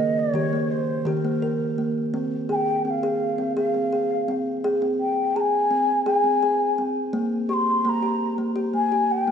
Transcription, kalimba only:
0.00 0.21 D#3 medium
0.00 0.35 A#3 medium
0.34 0.92 D#3 medium
0.34 0.53 G4 medium
0.53 0.88 A#3 medium
1.05 1.92 D#3 medium
1.05 1.24 G4 medium
1.25 1.42 A#3 medium
1.42 1.78 A#4 medium
1.78 2.14 A#3 medium
2.14 2.49 C4 medium
2.49 2.85 G#4 medium
2.85 3.03 C4 medium
3.03 3.39 G#4 medium
3.38 3.56 C4 medium
3.57 3.74 G#4 medium
3.74 3.92 C4 medium
3.93 4.28 G#4 medium
4.28 4.64 C4 medium
4.64 4.82 G#4 medium
4.82 5.17 C4 medium
5.36 5.71 G#4 medium
5.71 6.06 C4 medium
6.06 6.24 G#4 medium
6.24 6.42 C4 medium
6.43 6.78 G#4 medium
6.78 7.14 C4 medium
7.13 7.49 A#3 medium
7.49 7.85 G4 medium
7.85 8.03 A#3 medium
8.03 8.38 G4 medium
8.38 8.56 A#3 medium
8.56 8.74 G4 medium
8.74 8.92 A#3 medium
8.92 9.28 G4 medium
9.27 9.31 A#3 medium

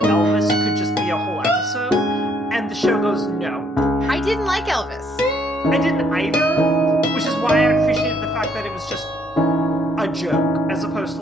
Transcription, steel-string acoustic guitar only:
0.04 0.49 D#5 medium
0.50 0.96 F#5 medium
0.97 1.44 G#5 medium
1.45 1.88 F#5 medium
1.92 3.27 G#5 medium
5.19 6.01 C#5 medium
6.01 6.33 B4 medium
6.34 7.03 D#5 medium
7.03 7.26 E5 medium
7.26 7.48 C#5 medium
7.49 7.96 D#5 medium
7.96 8.43 E5 medium
8.43 8.90 C#5 medium
8.91 10.76 C#5 medium

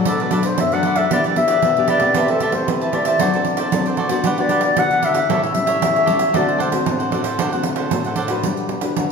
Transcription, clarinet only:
0.08 0.23 A4 medium
0.22 0.47 B4 medium
0.46 0.62 C5 loud
0.60 0.75 E5 medium
0.73 0.98 F#5 loud
0.97 1.10 E5 medium
1.13 1.24 D5 loud
1.38 1.91 E5 loud
1.90 2.16 D5 loud
2.17 2.32 B4 medium
2.30 2.55 A4 medium
2.54 2.71 C5 medium
2.69 2.96 B4 medium
2.94 3.99 D5 medium
4.26 4.42 B4 medium
4.40 4.63 D5 medium
4.64 4.80 D5 loud
4.79 5.06 F#5 loud
5.05 5.30 E5 medium
5.32 6.38 E5 loud
6.37 6.61 D5 medium
6.61 7.36 C5 medium

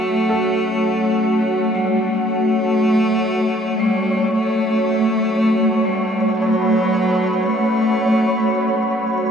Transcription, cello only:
0.00 1.76 A3 loud
1.75 2.23 G3 medium
2.24 3.81 A3 loud
3.79 4.33 G3 medium
4.31 5.87 A3 medium
5.85 6.37 G3 medium
6.38 7.44 F#3 loud
7.43 8.97 A3 medium

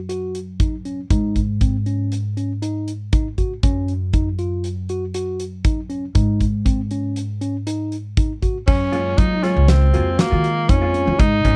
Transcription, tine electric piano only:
0.09 0.38 F#4 medium
0.60 0.74 D#4 soft
0.85 1.00 C#4 medium
1.11 1.40 D#4 medium
1.61 1.76 C4 medium
1.86 2.15 C#4 medium
2.37 2.51 C#4 medium
2.62 2.91 D#4 medium
3.13 3.27 D#4 medium
3.38 3.52 F#4 medium
3.63 3.92 C#4 medium
4.14 4.28 D#4 medium
4.39 4.68 F4 medium
4.90 5.04 F#4 medium
5.14 5.43 F#4 medium
5.65 5.79 D#4 medium
5.90 6.04 C#4 medium
6.15 6.44 D#4 medium
6.65 6.80 C4 medium
6.91 7.20 C#4 medium
7.41 7.56 C#4 medium
7.67 7.96 D#4 medium
8.17 8.32 D#4 medium
8.42 8.57 F#4 medium
8.68 8.96 C#4 medium
9.18 9.32 D#4 medium
9.43 9.72 F4 medium
9.94 10.08 F#4 medium
10.19 10.48 F#4 medium
10.69 10.83 D#4 medium
10.94 11.08 C#4 medium
11.19 11.48 D#4 medium

